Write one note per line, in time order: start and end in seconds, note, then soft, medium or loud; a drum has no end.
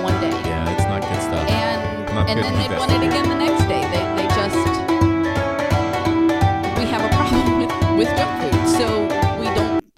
0.00 0.10 C#4 medium
0.08 0.32 A2 medium
0.08 0.32 G3 medium
0.08 0.32 B3 medium
0.08 0.31 D4 medium
0.08 0.31 E4 loud
0.08 0.31 E4 medium
0.08 bodhran medium
0.31 0.69 G3 soft
0.31 0.68 B3 soft
0.31 0.67 D4 soft
0.31 0.43 F#4 medium
0.31 0.45 F#4 medium
0.44 0.67 E4 medium
0.44 0.66 E4 medium
0.44 bodhran medium
0.66 1.04 G3 soft
0.66 1.02 B3 medium
0.66 0.78 D4 medium
0.66 1.02 D4 medium
0.66 0.80 D4 medium
0.66 bodhran medium
0.78 1.02 G4 medium
0.78 1.01 G4 medium
0.78 bodhran medium
0.90 bodhran soft
1.02 1.15 G3 soft
1.02 1.15 B3 medium
1.02 1.15 D4 soft
1.02 1.14 F#4 medium
1.02 1.15 F#4 medium
1.14 1.38 A2 soft
1.14 1.38 G3 medium
1.14 1.39 B3 medium
1.14 1.37 D4 medium
1.14 1.38 E4 medium
1.14 1.36 E4 medium
1.14 bodhran medium
1.36 1.51 B3 soft
1.36 1.47 D4 medium
1.36 1.48 D4 medium
1.36 1.50 D4 medium
1.41 1.51 G3 soft
1.48 1.73 A2 medium
1.48 1.73 F#3 medium
1.48 1.74 A3 medium
1.48 2.50 D4 medium
1.48 2.51 D4 medium
1.48 1.72 D4 medium
1.48 bodhran medium
1.73 2.09 F#3 soft
1.73 2.09 A3 soft
1.73 2.07 D4 medium
1.85 bodhran medium
2.07 2.43 F#3 soft
2.07 2.43 A3 soft
2.07 2.41 D4 medium
2.07 bodhran medium
2.20 bodhran medium
2.31 bodhran soft
2.42 2.55 F#3 soft
2.42 2.55 A3 medium
2.42 2.55 D4 medium
2.42 bodhran medium
2.54 2.78 A2 medium
2.54 2.78 F#3 medium
2.54 2.78 A3 medium
2.54 2.77 D4 medium
2.54 bodhran medium
2.77 2.90 F#3 soft
2.77 2.91 A3 medium
2.77 2.90 D4 medium
2.77 bodhran medium
2.89 3.13 A2 medium
2.89 3.13 G3 medium
2.89 3.13 B3 medium
2.89 3.11 D4 medium
2.89 3.11 E4 loud
2.89 3.13 E4 medium
2.89 3.11 E4 medium
2.89 bodhran medium
3.11 3.48 B3 soft
3.11 3.46 D4 soft
3.11 3.24 F#4 loud
3.11 3.24 F#4 medium
3.15 3.49 G3 soft
3.24 3.46 E4 medium
3.24 3.47 E4 medium
3.24 3.61 E4 medium
3.24 bodhran medium
3.47 3.84 G3 soft
3.47 3.83 B3 soft
3.47 3.81 D4 soft
3.47 3.59 D4 medium
3.47 bodhran medium
3.59 3.82 G4 loud
3.59 3.81 G4 medium
3.59 3.75 G4 medium
3.59 bodhran medium
3.71 bodhran soft
3.77 3.83 G4 medium
3.82 3.95 G3 soft
3.82 3.96 B3 medium
3.82 3.95 D4 medium
3.82 3.94 F#4 medium
3.82 3.92 F#4 medium
3.93 4.18 A2 medium
3.93 4.18 G3 medium
3.93 4.18 B3 medium
3.93 4.18 E4 loud
3.93 4.16 E4 medium
3.93 4.17 E4 medium
3.93 3.96 F#4 medium
3.93 bodhran medium
3.98 4.17 D4 medium
4.18 4.30 G3 soft
4.18 4.31 B3 medium
4.18 4.29 D4 medium
4.18 4.30 D4 medium
4.18 4.29 D4 medium
4.18 4.26 D4 medium
4.18 bodhran medium
4.26 4.53 F#4 medium
4.26 4.53 F#4 loud
4.26 4.31 G4 medium
4.30 4.53 A2 medium
4.30 4.53 E3 medium
4.30 4.53 C#4 medium
4.30 4.51 E4 medium
4.30 4.65 F#4 loud
4.30 bodhran medium
4.53 4.90 E3 soft
4.53 4.89 C#4 soft
4.53 4.87 E4 soft
4.53 4.65 E4 medium
4.53 4.65 E4 loud
4.65 4.87 F#4 medium
4.65 4.90 F#4 medium
4.65 4.88 F#4 loud
4.65 bodhran medium
4.88 5.25 E3 soft
4.88 5.24 C#4 medium
4.88 5.00 E4 medium
4.88 5.22 E4 medium
4.88 5.00 E4 medium
4.88 4.99 E4 medium
4.88 bodhran medium
5.01 5.37 E4 medium
5.01 5.22 E4 medium
5.01 bodhran medium
5.23 5.36 E3 soft
5.23 5.36 C#4 medium
5.23 5.37 D4 medium
5.23 5.36 E4 medium
5.36 5.59 A2 medium
5.36 5.59 E3 medium
5.36 5.59 C#4 loud
5.36 5.58 C#4 medium
5.36 5.60 C#4 medium
5.36 5.59 C#4 medium
5.36 5.57 E4 medium
5.36 bodhran medium
5.59 5.72 E3 soft
5.59 5.72 C#4 medium
5.59 5.70 D4 medium
5.59 5.72 D4 medium
5.59 5.71 D4 medium
5.59 5.71 E4 soft
5.59 bodhran medium
5.70 5.94 A2 medium
5.70 5.94 G3 medium
5.70 5.94 B3 medium
5.70 5.93 D4 medium
5.70 5.92 E4 loud
5.70 5.93 E4 medium
5.70 5.95 E4 medium
5.70 bodhran medium
5.93 6.30 G3 soft
5.93 6.30 B3 soft
5.93 6.28 D4 medium
5.93 6.05 F#4 medium
5.93 6.08 F#4 medium
6.05 6.29 E4 loud
6.05 6.27 E4 medium
6.05 6.30 E4 medium
6.05 bodhran medium
6.29 6.66 G3 soft
6.29 6.65 B3 soft
6.29 6.64 D4 medium
6.29 6.41 D4 medium
6.29 bodhran medium
6.41 6.63 G4 loud
6.41 6.63 G4 medium
6.41 6.65 G4 medium
6.41 bodhran loud
6.54 bodhran soft
6.63 6.76 G3 soft
6.63 6.77 B3 soft
6.63 6.77 D4 medium
6.63 6.76 F#4 medium
6.63 6.70 F#4 medium
6.76 6.99 A2 medium
6.76 7.00 G3 medium
6.76 6.99 B3 medium
6.76 6.98 D4 medium
6.76 6.98 E4 medium
6.76 7.13 E4 medium
6.76 bodhran medium
6.99 7.13 G3 soft
6.99 7.12 B3 medium
6.99 7.11 D4 medium
6.99 7.12 D4 medium
6.99 bodhran medium
7.12 7.35 B2 medium
7.12 7.35 F#3 medium
7.12 7.35 B3 medium
7.12 7.33 D4 medium
7.12 7.33 F#4 loud
7.12 7.35 F#4 medium
7.12 7.36 F#4 medium
7.12 bodhran medium
7.33 7.70 F#3 soft
7.33 7.70 B3 soft
7.33 7.69 D4 medium
7.33 7.45 E4 medium
7.33 7.46 E4 medium
7.33 bodhran medium
7.46 7.69 E4 medium
7.46 7.71 E4 medium
7.46 7.69 E4 medium
7.46 bodhran medium
7.69 8.06 F#3 soft
7.69 8.05 B3 soft
7.69 8.04 D4 medium
7.69 7.81 F#4 medium
7.69 7.75 F#4 medium
7.69 7.83 F#4 medium
7.69 bodhran medium
7.82 8.03 E4 medium
7.82 8.06 E4 medium
7.82 bodhran medium
7.94 bodhran soft
8.04 8.17 F#3 soft
8.04 8.18 B3 soft
8.04 8.17 D4 medium
8.04 8.16 D4 medium
8.04 8.18 D4 medium
8.04 8.18 D4 soft
8.17 8.40 B2 medium
8.17 8.41 F#3 medium
8.17 8.40 B3 medium
8.17 8.39 D4 medium
8.17 8.27 F#4 medium
8.17 8.53 F#4 medium
8.17 8.50 F#4 loud
8.17 bodhran medium
8.28 8.40 F#4 medium
8.40 8.53 F#3 soft
8.40 8.53 B3 soft
8.40 8.52 D4 medium
8.40 8.52 F#4 medium
8.40 bodhran medium
8.52 8.76 A2 medium
8.52 8.76 G3 medium
8.52 8.75 B3 medium
8.52 8.74 D4 medium
8.52 8.73 E4 loud
8.52 8.74 E4 medium
8.52 8.77 E4 medium
8.52 bodhran medium
8.74 9.12 G3 soft
8.74 9.11 B3 soft
8.74 9.10 D4 medium
8.74 8.87 F#4 medium
8.74 8.88 F#4 medium
8.87 9.09 E4 medium
8.87 9.11 E4 medium
8.87 bodhran medium
9.10 9.46 B3 soft
9.10 9.22 D4 medium
9.10 9.23 D4 medium
9.10 9.45 D4 medium
9.10 bodhran medium
9.14 9.47 G3 soft
9.22 9.44 G4 loud
9.22 9.44 G4 medium
9.22 9.47 G4 medium
9.22 bodhran medium
9.35 bodhran soft
9.45 9.58 G3 soft
9.45 9.59 B3 soft
9.45 9.58 D4 medium
9.45 9.58 F#4 medium
9.45 9.57 F#4 medium
9.45 9.58 F#4 medium
9.57 9.79 A2 medium
9.57 9.79 G3 medium
9.57 9.79 B3 medium
9.57 9.79 D4 medium
9.57 9.79 E4 medium
9.57 bodhran medium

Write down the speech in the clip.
one day. yeah, it's not good stuff. and and then they'd want it here. again the next day. They they just we have a problem with with junk food, so we don't